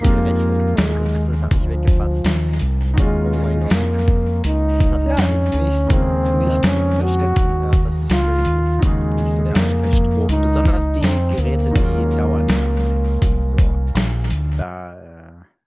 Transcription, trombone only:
X:1
M:4/4
L:1/8
Q:"Swing 16ths" 1/4=82
K:Ebdor
V:1 name="Trombone"
B,2 A, z F,3 z | A, A, B,2 E2 D2 | C2 D G2 z F2 | A,2 B,2 E2 C B,- |
B,6 z2 |]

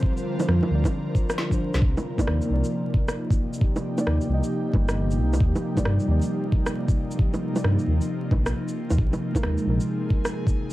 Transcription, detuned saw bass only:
X:1
M:4/4
L:1/16
Q:"Swing 16ths" 1/4=134
K:Cm
V:1 name="Detuned saw bass" clef=bass
z4 F,, z D,, z8 C,, | C,, z3 E,, z C,, z8 z | z4 E,, z C,, z3 G,,, G,,,3 C,,2 | E,, z3 G,, z E,, z8 z |
z4 G,, z E,, z3 B,,, B,,, z3 E,, | B,,, z3 E,, z B,,, z8 z |]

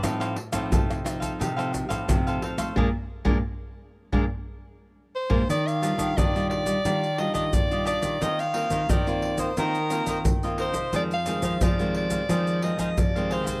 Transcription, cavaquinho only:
X:1
M:4/4
L:1/16
Q:1/4=88
K:Eb
V:1 name="Cavaquinho"
[E=Acf] [Acf] z [Acf] [EAcf]3 [Acf] [EAcf] [Acf] z [Acf]2 [Acf] [EAcf] [Acf] | [ABd] z2 [ABd] z4 [ABd] z6 [ABd] | [Gde]2 [DGde] [DGde] [DGde] [Gde]2 [Gde] [Gd]2 [DGde] [DGde] z [Gde] [DGde] [Gde] | [EBce]2 [EBce] [EBce] [EBce] [Bc]2 [Bce] [EBce]2 [EBce] [EBce] z [Bce] [EBce] [Bce] |
[EAcf]2 [EAcf] [EAcf] [EAcf] [Acf]2 [Acf] [EAcf]2 [EAcf] [EAcf] z [Acf] [EAcf] [Acf] |]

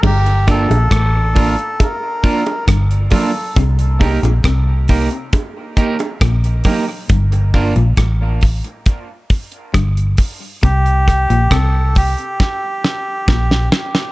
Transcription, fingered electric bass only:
X:1
M:4/4
L:1/16
Q:1/4=68
K:Gm
V:1 name="Fingered electric bass" clef=bass
G,,,3 B,,, A,,,3 z4 z G,,,2 z2 | C,,3 B,,, C,,3 z4 z B,,,2 z2 | G,,,3 B,,, A,,,3 z4 z G,,,2 z2 | C,,3 B,,, C,,3 z4 z B,,,2 z2 |]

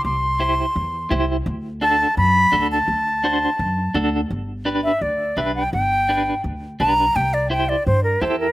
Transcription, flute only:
X:1
M:4/4
L:1/8
Q:1/4=169
K:G
V:1 name="Flute"
c'6- c' z | z2 a2 b3 a- | a6- a z | z3 e d2 e g |
g4 z2 _b2 | g d g d c _B c B |]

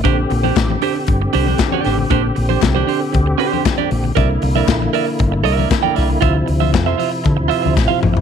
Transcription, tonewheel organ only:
X:1
M:4/4
L:1/8
Q:1/4=117
K:Bblyd
V:1 name="Tonewheel organ"
G8- | G8 | E8- | E8 |]
V:2 name="Tonewheel organ" clef=bass
[D,C]8- | [D,C]8 | [D,B,]8 | [C,F,]8 |]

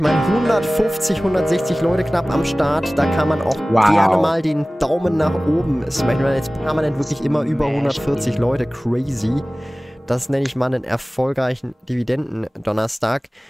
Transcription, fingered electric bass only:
X:1
M:4/4
L:1/16
Q:"Swing 16ths" 1/4=78
K:Fm
V:1 name="Fingered electric bass" clef=bass
A,,,4 z2 G,,,2 z2 B,,,2 C,,2 _G,,,2 | F,,3 z8 G,, F,,2 =B,,,2 | B,,,2 B,,,4- B,,, z3 A,,,2 B,,,2 z _G,,, | F,,,16 |]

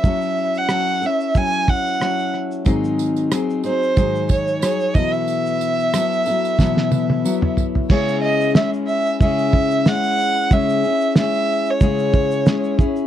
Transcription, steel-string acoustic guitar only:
X:1
M:4/4
L:1/8
Q:"Swing 16ths" 1/4=92
K:C#m
V:1 name="Steel-string acoustic guitar"
[F,CEA]2 [F,CEA] [CEA] [F,CEA]2 [F,CEA]2 | [G,,D,F,^B,DG]2 [F,B,DG] [F,B,DG] [G,,D,F,DG]2 [F,DG] [=B,,E,F,=B,EA]- | [B,,E,F,B,EA]2 [F,B,EA] [F,B,EA] [B,,E,F,B,EA]2 [F,B,EA]2 | [C,G,CEG]2 [G,CEG]2 [C,G,CEG]2 [G,CEG]2 |
[C,G,CEG] [CEG] [G,CEG]2 [C,G,CEG]2 [G,CEG] [CEG] |]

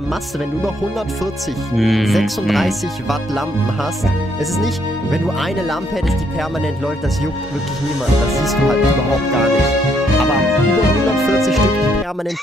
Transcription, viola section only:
X:1
M:4/4
L:1/8
Q:1/4=120
K:Db
V:1 name="Viola section"
F F F F F F F F | E E E E E E E E | E E E E E E E E | D D D D D D D D |
F2 A2 F2 A2 | c4 e2 c2 |]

